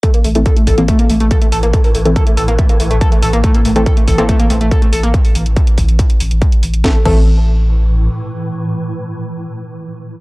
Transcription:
<<
  \new Staff \with { instrumentName = "Synth stab" } { \time 4/4 \key a \minor \tempo 4 = 141 r8. <e c' a'>16 r8. <e c' a'>16 r2 | r8. <e c' a'>16 r2. | r8. <e c' a'>16 r8. <e c' a'>16 r2 | r1 |
<e c' a'>16 r16 <e c' a'>2.~ <e c' a'>8~ | <e c' a'>1 | }
  \new Staff \with { instrumentName = "Analog synth lead" } { \time 4/4 \key a \minor a16 bes16 a16 a16 a'16 a16 a'16 bes16 a16 bes16 a16 a16 a'16 a16 a'16 bes16 | a16 bes16 a16 a16 a'16 a16 a'16 bes16 a16 bes16 a16 a16 a'16 a16 a'16 bes16 | a16 bes16 a16 a16 a'16 a16 a'16 bes16 a16 bes16 a16 a16 a'16 a16 a'16 bes16 | r1 |
a16 r16 a16 r2. r16 | r1 | }
  \new Staff \with { instrumentName = "Synth drone" } { \clef bass \time 4/4 \key a \minor <a, e>1~ | <a, e>1~ | <a, e>1 | r1 |
<a, e>1~ | <a, e>1 | }
  \new Staff \with { instrumentName = "Sub bass" } { \clef bass \time 4/4 \key a \minor r8 a,,16 a,,16 r8 a,,16 a,,16 r8 a,,16 a,,16 r8 a,,16 a,,16 | r8 a,,16 a,,16 r8 a,,16 a,,16 r8 a,,16 a,,16 r8 a,,16 a,,16 | r8 a,,16 a,,16 r8 a,,16 a,,16 r8 a,,16 a,,16 r8 a,,16 a,,16 | r8 a,,16 a,,16 r8 a,,16 a,,16 r8 a,,16 a,,16 r8 a,,16 a,,16 |
a,,16 r16 a,,2~ a,,8 r4 | r1 | }
  \new DrumStaff \with { instrumentName = "Drums" } \drummode { \time 4/4 <hh bd>16 hh16 hho16 hh16 <hh bd>16 hh16 <hho bd>16 hh16 <hh bd>16 hh16 hho16 hh16 <hh bd>16 hh16 hho16 hh16 | <hh bd>16 hho16 hho16 hh16 <hh bd>16 hh16 hho16 hh16 <hh bd>16 hh16 hho16 hh16 <hh bd>16 hh16 hho16 hh16 | <hh bd>16 hh16 hho16 hh16 <hh bd>16 hh16 <hho bd>16 hh16 <hh bd>16 hh16 hho16 hh16 <hh bd>16 hh16 hho16 hh16 | <hh bd>16 hho16 hho16 hh16 <hh bd>16 hh16 <hho bd>16 hh16 <hh bd>16 hh16 hho16 hh16 <hh bd>16 hh16 hho16 hh16 |
<bd sn>8 <cymc bd>8 r4 r4 r4 | r4 r4 r4 r4 | }
>>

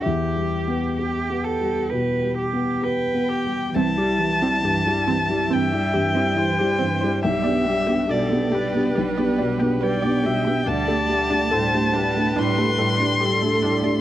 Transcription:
<<
  \new Staff \with { instrumentName = "Violin" } { \time 4/4 \key c \lydian \tempo 4 = 70 g'2. g''4 | a''2 g''2 | e''4 d''4. r8 g''4 | a''2 c'''2 | }
  \new Staff \with { instrumentName = "Viola" } { \time 4/4 \key c \lydian r1 | r2 e''4 c''4 | g'4 a'8 b'4. d''8 e''8 | d''4 c''8 b'4. a'4 | }
  \new Staff \with { instrumentName = "String section" } { \time 4/4 \key c \lydian r1 | <g g' e''>1 | <g g' g''>1 | <g g' g''>1 | }
  \new Staff \with { instrumentName = "Synth pluck" } { \time 4/4 \key c \lydian r1 | c'16 g'16 r16 c'16 g'16 r16 c'16 r16 c'16 g'16 g'16 c'16 e'16 g'16 c'16 c''16 | g'16 d''16 r16 g'16 d''16 r16 g'16 r16 g'16 d''16 d''16 g'16 b'16 d''16 g'16 g''16 | d'16 a'16 r16 d'16 a'16 r16 d'16 r16 d'16 a'16 a'16 d'16 g'16 a'16 d'16 d''16 | }
  \new Staff \with { instrumentName = "Felt piano" } { \time 4/4 \key c \lydian << { e''2.~ e''8 r8 | r1 | r1 | r1 | } \\ { \tuplet 3/2 { e,8 g8 b8 g'8 b8 g8 b,8 g8 b8 g'8 b8 g8 } | c,16 <e' g'>16 g16 <e' g'>16 g,16 <e' g'>16 g16 <e' g'>16 g,16 <e' g'>16 g,16 <e' g'>16 g16 <e' g'>16 g,16 <e' g'>16 | b,,16 <d' g'>16 g16 <d' g'>16 b,16 <d' g'>16 g16 <d' g'>16 b,,16 <d' g'>16 b,16 <d' g'>16 g16 <d' g'>16 b,16 <d' g'>16 | d,16 <d' g'>16 g16 <d' g'>16 a,16 <d' g'>16 g16 <d' g'>16 a,16 <d' g'>16 a,16 <d' g'>16 g16 <d' g'>16 a,16 <d' g'>16 | } >> }
  \new Staff \with { instrumentName = "Cello" } { \clef bass \time 4/4 \key c \lydian g'4 g'8 a'8 b'8 g'8 b'8 g'8 | e16 g16 e16 g16 e16 g16 e16 g16 e16 g16 e16 g16 e16 g16 e16 g16 | g16 b16 g16 b16 g16 b16 g16 b16 g16 b16 g16 b16 g16 b16 g16 b16 | g16 a16 g16 a16 g16 a16 g16 a16 g16 a16 g16 a16 g16 a16 g16 a16 | }
>>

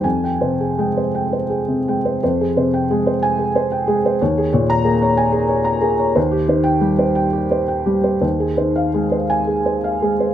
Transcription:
<<
  \new Staff \with { instrumentName = "Felt piano" } { \time 6/8 \key f \minor \tempo 4. = 58 << { aes''8 r2 r8 | r4. aes''8 r4 | r8. bes''8 r4. r16 | r8. g''8 r4. r16 |
r4. aes''8 r4 | } \\ { r16 g''16 c''16 aes'16 g''16 c''16 g''16 c''16 aes'16 c16 g''16 c''16 | c''16 aes'16 c''16 g''16 aes'16 c''8 aes'16 c''16 g''16 aes'16 c''16 | des''16 aes'16 des''8 aes'16 des''16 aes''16 aes'16 des''16 bes''16 aes'16 des''16 | c''16 g'16 c''8 g'16 c''16 g''16 g'16 c''16 g''16 g'16 c''16 |
c''16 aes'16 c''16 f''16 aes'16 c''8 aes'16 c''16 f''16 aes'16 c''16 | } >> }
  \new Staff \with { instrumentName = "Felt piano" } { \clef bass \time 6/8 \key f \minor f,8 c8 aes4 r8 aes8 | f,8 c8 aes4 r8 aes8 | ees,8 bes,8 bes4 r8 bes8 | ees,8 ees8 g4 r8 g8 |
ees,8 ees8 aes4 r8 aes8 | }
>>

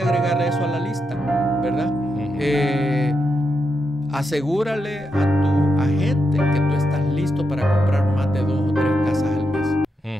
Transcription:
<<
  \new Staff \with { instrumentName = "Harp" } { \time 6/8 \key g \minor \tempo 4. = 49 << { <d'' f''>8 g''4 f''4. | fis''2~ fis''8 g'8 | bes'4. d''4. | ees''4. c''4 g'8 | } \\ { bes'8 bes'4 a'4. | a'2. | <d' g'>4. <g' bes'>4. | <a' c''>4. <g' a'>4. | } >> }
  \new Staff \with { instrumentName = "Harp" } { \time 6/8 \key g \minor << { r2. | r2. | <g,, g,>8 d8 d'8 bes8 d'8 bes8 | <g,, g,>8 a8 ees'8 a8 c'8 ees'8 | } \\ { <bes, g d'>4. <c, g c' ees'>4. | <d, d a d'>2.~ | <d, d a d'>2. | r2. | } >> }
>>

